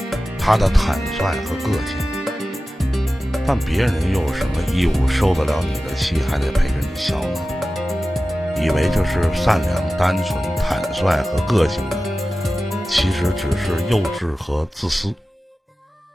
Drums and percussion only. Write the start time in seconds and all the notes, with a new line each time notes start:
0.12 snare, open hi-hat, cabasa
0.26 open hi-hat
0.39 kick, cabasa
0.53 open hi-hat, cabasa
0.66 kick, open hi-hat, cabasa
0.79 open hi-hat
0.93 cabasa
1.06 cabasa
1.20 snare, cabasa
1.33 open hi-hat
1.47 cabasa
1.60 cabasa
1.73 kick, open hi-hat, cabasa
1.86 open hi-hat
2.00 kick, cabasa
2.13 open hi-hat, cabasa
2.27 snare, open hi-hat, cabasa
2.40 open hi-hat
2.54 cabasa
2.67 open hi-hat, cabasa
2.80 kick, open hi-hat, cabasa
2.94 open hi-hat
3.07 cabasa
3.21 cabasa
3.34 snare, open hi-hat, cabasa
3.47 open hi-hat
3.61 cabasa
3.74 cabasa
3.87 kick, open hi-hat, cabasa
4.01 open hi-hat
4.15 cabasa
4.28 cabasa
4.41 snare, open hi-hat, cabasa
4.54 open hi-hat
4.68 kick, cabasa
4.81 open hi-hat, cabasa
4.94 kick, open hi-hat, cabasa
5.08 open hi-hat
5.21 cabasa
5.35 cabasa
5.48 snare, open hi-hat, cabasa
5.61 open hi-hat
5.75 cabasa
5.89 cabasa
6.02 kick, open hi-hat, cabasa
6.15 open hi-hat
6.28 kick, cabasa
6.42 open hi-hat
6.55 snare, open hi-hat, cabasa
6.68 open hi-hat
6.82 kick, cabasa
6.95 open hi-hat, cabasa
7.00 open hi-hat
7.04 open hi-hat
7.09 kick, open hi-hat, cabasa
7.18 open hi-hat
7.22 open hi-hat
7.35 cabasa
7.49 cabasa
7.62 snare, open hi-hat, cabasa
7.76 open hi-hat
7.89 cabasa
8.03 cabasa
8.16 kick, open hi-hat, cabasa
8.29 open hi-hat
8.56 open hi-hat, cabasa
8.69 snare, open hi-hat, cabasa
8.83 open hi-hat
8.96 kick, cabasa
9.09 open hi-hat, cabasa
9.23 kick, open hi-hat, cabasa
9.36 open hi-hat
9.50 cabasa
9.63 cabasa
9.77 snare, open hi-hat, cabasa
9.90 open hi-hat
10.04 cabasa
10.17 cabasa
10.30 kick, open hi-hat, cabasa
10.44 open hi-hat
10.57 kick, cabasa
10.70 open hi-hat, cabasa
10.84 snare, open hi-hat, cabasa
10.97 open hi-hat
11.11 cabasa
11.24 open hi-hat, cabasa
11.37 kick, open hi-hat, cabasa
11.58 open hi-hat
11.78 cabasa
11.91 snare, open hi-hat, cabasa
12.05 open hi-hat
12.18 cabasa
12.32 cabasa
12.36 cabasa
12.41 kick, cabasa
12.45 open hi-hat, cabasa
12.49 cabasa
12.54 cabasa
12.58 open hi-hat
12.71 cabasa
12.85 open hi-hat, cabasa
12.98 snare, open hi-hat, cabasa
13.11 open hi-hat
13.25 kick, cabasa
13.38 open hi-hat, cabasa
13.52 kick, open hi-hat
13.61 cabasa
13.65 open hi-hat
13.69 cabasa
13.78 cabasa
13.91 open hi-hat, cabasa
14.05 snare, open hi-hat, cabasa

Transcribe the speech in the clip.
他的坦率和个性。但别人又有什么义务受得了你的气，还得陪着你笑呢？以为这是善良、单纯、坦率和个性的，其实只是幼稚和自私。